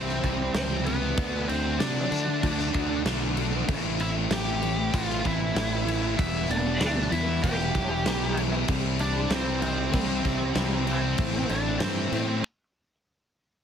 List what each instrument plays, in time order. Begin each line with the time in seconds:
Already playing: fingered electric bass C2, overdriven electric guitar C3 G3 C4, distorted electric guitar E3 G3 C4 E4, lead electric guitar C4 C5
0.07 distorted electric guitar G3 C4 E4, snare
0.21 fingered electric bass C2, overdriven electric guitar C3, distorted electric guitar E3 G3 C4 E4, kick, crash
0.39 muted distorted electric guitar stroke
0.53 fingered electric bass C#2, distorted electric guitar C3 E3 G3 C4 E4, lead electric guitar C4 C5, snare, crash
0.69 distorted electric guitar G3 C4 E4
0.85 overdriven electric guitar C3 G3 C4, distorted electric guitar E3 G3 C4 E4, lead electric guitar B3 B4, crash
1.01 distorted electric guitar G3 C4 E4
1.15 fingered electric bass D2, distorted electric guitar D3 A3 D4 F#4, kick, crash
1.47 fingered electric bass D2, distorted electric guitar D3 A3 D4 F#4, lead electric guitar C4 C5, crash
1.64 distorted electric guitar A3 D4 F#4
1.77 fingered electric bass C3, distorted electric guitar D3 A3 D4 F#4, lead electric guitar D4 D5, snare, crash
1.94 distorted electric guitar A3 D4 F#4
2.10 distorted electric guitar D3 A3 D4 F#4, fingered electric bass D3, overdriven electric guitar D3 A3 D4, muted distorted electric guitar stroke, crash
2.26 distorted electric guitar A3 D4 F#4, muted distorted electric guitar stroke
2.41 fingered electric bass D2, distorted electric guitar D3 A3 D4 F#4, kick, crash
2.58 distorted electric guitar A3 D4 F#4, snare
2.73 fingered electric bass D2, distorted electric guitar D3 A3 D4 F#4, kick, crash
2.89 muted distorted electric guitar stroke
3.05 fingered electric bass B1, distorted electric guitar D3 A3 D4 F#4, snare, crash
3.21 distorted electric guitar A3 D4 F#4
3.35 distorted electric guitar D3 A3 D4 F#4, overdriven electric guitar D3 A3 D4, crash
3.53 distorted electric guitar A3 D4 F#4
3.68 fingered electric bass A1, distorted electric guitar A2 E3 A3 C4 E4, kick, crash
3.98 overdriven electric guitar A2, distorted electric guitar E3 A3 C4, lead electric guitar E4 E5, crash
4.03 distorted electric guitar E4
4.15 distorted electric guitar A3 C4 E4
4.30 fingered electric bass A1, distorted electric guitar A2 E3 A3 C4 E4, lead electric guitar G4 G5, snare, crash
4.46 distorted electric guitar A3 C4 E4
4.62 overdriven electric guitar A2 E3 A3, distorted electric guitar E3 A3 C4 E4, muted distorted electric guitar stroke, crash
4.77 distorted electric guitar A3 C4 E4, muted distorted electric guitar stroke
4.92 fingered electric bass A1, overdriven electric guitar A2, distorted electric guitar E3 A3 C4, lead electric guitar F4 F5, kick, crash
4.97 distorted electric guitar E4
5.08 distorted electric guitar A3 C4 E4, snare
5.23 fingered electric bass A1, overdriven electric guitar A2, distorted electric guitar E3 A3 C4 E4, lead electric guitar E4, kick, crash
5.27 lead electric guitar E5
5.41 muted distorted electric guitar stroke
5.54 fingered electric bass A1, distorted electric guitar A2 E3 A3 C4 E4, snare, crash
5.70 distorted electric guitar A3 C4 E4
5.85 overdriven electric guitar A2 E3 A3, distorted electric guitar E3 A3 C4, crash
5.89 distorted electric guitar E4
6.02 distorted electric guitar A3 C4 E4
6.16 fingered electric bass E1, overdriven electric guitar E2 B2, distorted electric guitar E3 G3 B3 E4, lead electric guitar E4 E5, kick, crash
6.48 fingered electric bass E1, overdriven electric guitar E2 B2, distorted electric guitar E3 G3 B3 E4, lead electric guitar D4 D5, crash
6.64 distorted electric guitar G3 B3 E4
6.79 fingered electric bass D2, overdriven electric guitar E2 B2, distorted electric guitar E3 G3 B3 E4, snare, crash
6.95 distorted electric guitar G3 B3 E4
7.11 overdriven electric guitar E2 B2 E3, fingered electric bass E2, distorted electric guitar E3 G3 B3 E4, lead electric guitar E4 E5, muted distorted electric guitar stroke, crash
7.27 distorted electric guitar G3 B3 E4, muted distorted electric guitar stroke
7.42 fingered electric bass E1, overdriven electric guitar E2 B2, distorted electric guitar E3 G3 B3 E4, lead electric guitar G4 G5, kick, crash
7.58 distorted electric guitar G3 B3 E4, snare
7.72 fingered electric bass E1, overdriven electric guitar E2 B2, distorted electric guitar E3 G3, kick, crash
7.77 distorted electric guitar B3 E4
7.90 muted distorted electric guitar stroke
8.04 fingered electric bass B1, overdriven electric guitar E2 B2, distorted electric guitar E3 G3, snare, crash
8.08 distorted electric guitar B3 E4
8.22 distorted electric guitar G3 B3 E4
8.35 overdriven electric guitar E2 B2 E3, distorted electric guitar E3 G3 B3, crash
8.40 distorted electric guitar E4
8.52 distorted electric guitar G3 B3 E4
8.68 fingered electric bass C2, distorted electric guitar C3 E3 G3 C4 E4, kick, crash
8.99 distorted electric guitar C3 G3 C4 E4, lead electric guitar D4 D5, crash
9.14 distorted electric guitar G3 C4 E4
9.30 fingered electric bass C2, distorted electric guitar C3 E3 G3 C4 E4, lead electric guitar C4 C5, snare, crash
9.46 distorted electric guitar G3 C4 E4
9.61 overdriven electric guitar C3 G3 C4, distorted electric guitar E3 G3 C4 E4, lead electric guitar C4 C5, muted distorted electric guitar stroke, crash
9.76 distorted electric guitar G3 C4 E4, muted distorted electric guitar stroke
9.92 fingered electric bass C2, distorted electric guitar C3 E3 G3 C4 E4, kick, crash
10.08 distorted electric guitar G3 C4 E4
10.22 fingered electric bass C2, distorted electric guitar C3 E3 G3 C4, kick, crash
10.26 distorted electric guitar E4
10.39 muted distorted electric guitar stroke
10.55 fingered electric bass C2, distorted electric guitar C3 E3 G3 C4 E4, snare, crash
10.70 distorted electric guitar G3 C4 E4
10.85 overdriven electric guitar C3 G3 C4, distorted electric guitar E3 G3 C4 E4, lead electric guitar C4 C5, crash
11.02 distorted electric guitar G3 C4 E4
11.17 fingered electric bass A1, distorted electric guitar A2 E3 A3 C4 E4, kick, crash
11.49 fingered electric bass A1, overdriven electric guitar A2, distorted electric guitar E3 A3 C4 E4, lead electric guitar D4 D5, crash
11.65 distorted electric guitar A3 C4 E4
11.79 fingered electric bass G2, distorted electric guitar A2 E3 A3 C4, lead electric guitar C4 C5, snare, crash
11.83 distorted electric guitar E4
11.96 distorted electric guitar A3 C4 E4
12.11 fingered electric bass A2, overdriven electric guitar A2 E3 A3, distorted electric guitar E3 A3 C4 E4, muted distorted electric guitar stroke, crash
12.27 distorted electric guitar A3 C4 E4, muted distorted electric guitar stroke